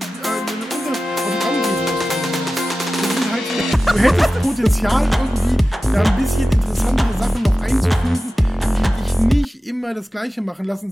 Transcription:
Already playing: F3 C4, riser
0.01 A#4, snare, closed hi-hat, shaker
0.14 closed hi-hat
0.24 C4 F4 C5, snare, closed hi-hat, open hi-hat, shaker
0.37 closed hi-hat, shaker
0.47 snare, closed hi-hat, shaker
0.61 snare, closed hi-hat
0.70 C4 F4 C5, snare, closed hi-hat, open hi-hat, shaker
0.84 closed hi-hat, shaker
0.94 snare, closed hi-hat, shaker
1.17 snare, closed hi-hat, open hi-hat, shaker
1.30 snare, closed hi-hat, shaker
1.40 snare, closed hi-hat, shaker
1.54 closed hi-hat
1.63 snare, closed hi-hat, open hi-hat, shaker
1.77 closed hi-hat, shaker
1.87 snare, closed hi-hat, shaker
2.00 snare, closed hi-hat
2.10 C4 F4 C5, snare, closed hi-hat, open hi-hat, shaker
2.23 snare, closed hi-hat, shaker
2.33 snare, closed hi-hat, shaker
2.47 snare, closed hi-hat
2.56 C4 F4 C5, snare, closed hi-hat, open hi-hat, shaker
2.70 snare, closed hi-hat, shaker
2.80 snare, closed hi-hat, reverse cymbal, shaker
2.87 snare
2.93 snare, open hi-hat, shaker
2.98 snare
3.03 snare, closed hi-hat, open hi-hat, shaker
3.10 snare
3.17 snare, closed hi-hat, shaker
3.22 snare
3.50 snare
3.63 mid tom
3.72 F1 C3 F3 F4, kick, closed hi-hat, crash, impact
3.86 closed hi-hat
3.96 G#1, closed hi-hat, open hi-hat
4.10 F2, closed hi-hat
4.19 kick, snare, clap, closed hi-hat
4.33 snare, closed hi-hat
4.43 closed hi-hat, open hi-hat
4.56 closed hi-hat
4.65 F1, kick, closed hi-hat
4.89 F1, clap, closed hi-hat, open hi-hat
5.03 snare, closed hi-hat
5.13 F1, kick, snare, clap, closed hi-hat
5.26 closed hi-hat
5.36 closed hi-hat, open hi-hat
5.49 closed hi-hat
5.59 kick, closed hi-hat
5.73 clap, closed hi-hat
5.82 G#1, closed hi-hat, open hi-hat
5.96 F2, closed hi-hat
6.06 F1, kick, snare, clap, closed hi-hat
6.19 closed hi-hat
6.28 closed hi-hat, open hi-hat
6.42 closed hi-hat
6.52 F1, kick, closed hi-hat
6.66 open hi-hat
6.75 F1, snare, closed hi-hat, open hi-hat
6.88 closed hi-hat
6.99 F1, kick, snare, clap, closed hi-hat
7.12 D#1, closed hi-hat
7.22 closed hi-hat, open hi-hat
7.35 snare, closed hi-hat
7.45 F1, kick, closed hi-hat
7.58 closed hi-hat
7.68 G#1, closed hi-hat, open hi-hat
7.82 F2, closed hi-hat
7.92 kick, snare, clap, closed hi-hat
8.05 snare, closed hi-hat
8.15 closed hi-hat, open hi-hat
8.28 closed hi-hat
8.38 F1, kick, closed hi-hat
8.61 F1, clap, closed hi-hat, open hi-hat
8.75 snare, closed hi-hat
8.84 F1, kick, snare, clap, closed hi-hat
8.98 closed hi-hat
9.08 closed hi-hat, open hi-hat
9.21 closed hi-hat
9.31 kick, closed hi-hat

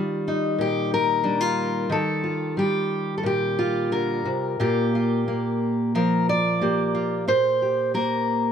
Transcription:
Already playing: D#3 G3 F4
0.28 D#4
0.58 A#2 G4
0.94 A#4
1.24 G3 D4
1.41 F4
1.89 D#3 A4
2.24 F4
2.57 G3 G4
3.18 A4
3.23 A#2 G4
3.59 F4
3.92 D3 A#4
4.25 C3
4.60 A#2 A#3 F4 G4
4.95 F4
5.28 A#3
5.95 F3 A#4
6.29 D5
6.61 A#3 G4
6.95 F4
7.28 A#2 C5
7.62 G4
7.94 A#3 A#4

